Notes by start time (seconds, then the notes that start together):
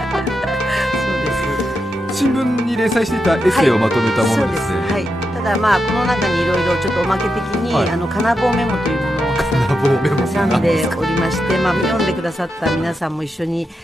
Already playing: C2 E4
0.11 E3 E4 G4 E5, high bongo, high conga, high timbale
0.27 G3 G4 B4, high bongo, high conga, high timbale, low timbale
0.44 C2 E3 E4 C5 E5, high conga
0.60 high bongo, high conga, high timbale
0.77 G3 G4 B4, high bongo, high conga, high timbale
0.93 C2 E3 E4 E5, high bongo, low bongo, high conga, high timbale, low timbale
1.10 high bongo, high conga
1.26 E3 E4 E5, high bongo, high conga, high timbale
1.43 high bongo, high conga, high timbale
1.59 G3 G4 C5, high bongo, high conga, low timbale
1.76 G2, high bongo, high conga, high timbale
1.92 G3 G4 B4, high conga, high timbale
2.09 G3 G4 B4, high bongo, high conga
2.25 A2, low bongo, high conga, high timbale, low timbale
2.42 E3 E4 E5, low bongo
2.58 high bongo, high conga, high timbale
2.75 A3 A4 A5, high conga
2.92 high bongo, high conga, high timbale, low timbale
3.08 E2 G3 G4 A4 G5, high conga
3.25 A3 A4 A5, high bongo, high conga, low conga, high timbale
3.41 G3 G4 B4 G5, high conga, high timbale
3.58 G2 C5, high bongo, low bongo, high conga, high timbale, low timbale
3.74 D4 D5 D6, high conga
3.90 G3 G4 A#4 G5, high bongo, high conga, high timbale
4.07 high bongo, high conga, high timbale
4.23 D4 A#4 D5 D6, high bongo, high conga, low timbale
4.40 C2 G4, high bongo, high conga, high timbale
4.56 E4 E5 E6, high bongo, high conga, high timbale
4.73 E2 G3 G4 G5, high conga
4.89 F2, high bongo, low bongo, high conga, high timbale, low timbale
5.05 E3 E4 E5, high bongo, high conga, high timbale
5.22 high bongo, high conga, high timbale
5.39 C4 C5 C6, high conga
5.55 high bongo, high conga, high timbale, low timbale
5.71 C2 A3 A4 A5, high conga
5.88 C4 C5 C6, high bongo, high conga, low conga, high timbale
6.05 A3 A4 B4 A5, high conga, low conga, high timbale
6.21 F#1 C5, high bongo, low bongo, high conga, high timbale, low timbale
6.38 C4 C5 C6, high conga
6.54 E3 E4 B4 E5, high bongo, high conga, high timbale
6.70 high bongo, high conga, high timbale
6.87 C4 B4 C5 C6, high bongo, high conga, low timbale
7.03 B1 G4, high bongo, high conga, high timbale
7.20 D#4 D#5 D#6, high bongo, high conga, high timbale
7.37 D2 G3 G4 G5, high conga
7.53 E2, high bongo, low bongo, high conga, high timbale, low timbale
7.70 E3 E4 E5, high bongo, high timbale
7.86 high bongo, high conga, high timbale
8.03 B3 B4 B5, high conga
8.20 high bongo, high conga, high timbale, low timbale
8.36 B1 G3 G4 A4 G5, high conga
8.53 B3 B4 B5, high bongo, high conga, low conga, high timbale
8.69 G3 G4 B4 G5, high conga, low conga, high timbale
8.86 C2 C5, high bongo, low bongo, high conga, high timbale, low timbale
9.02 A#3 A#4 A#5, high conga
9.19 E3 E4 A#4 E5, high bongo, high conga, high timbale
9.35 high bongo, high conga, high timbale
9.52 A#3 A#4 A#5, high bongo, high conga, low timbale
9.69 G2 G4, high bongo, high conga, high timbale
9.85 E4 E5 E6, high bongo, high conga, high timbale
10.02 G2 G3 G4 G5, high conga
10.18 F2, high bongo, low bongo, high conga, high timbale, low timbale
10.35 F3 F4 F5, high bongo, high conga, high timbale
10.51 high bongo, high conga, high timbale
10.67 C4 C5 C6, high conga
10.83 high bongo, high conga, high timbale, low timbale
11.00 C2 A3 A4 A5, high conga
11.17 C4 C5 C6, high bongo, high conga, low conga, high timbale
11.33 A3 A4 B4 A5, high conga, low conga, high timbale
11.50 D2 C5, high bongo, low bongo, high conga, high timbale, low timbale
11.66 C4 B4 C5 C6, high conga
11.83 D2 A4 C5 D5, low bongo, high conga, high timbale
11.99 D2 A4 C5 D5, low bongo, high conga, high timbale
12.65 G1 G4 B4 D5, low bongo, high conga, high timbale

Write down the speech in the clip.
そうです新聞に連載していたエッセイをまとめたものですね、はいはい、ただまあこの中にいろいろちょっとおまけ的に、はい。あの金棒メモというものを挟んでおりまして、まあ、ええ読んでくださった皆さんも一緒に、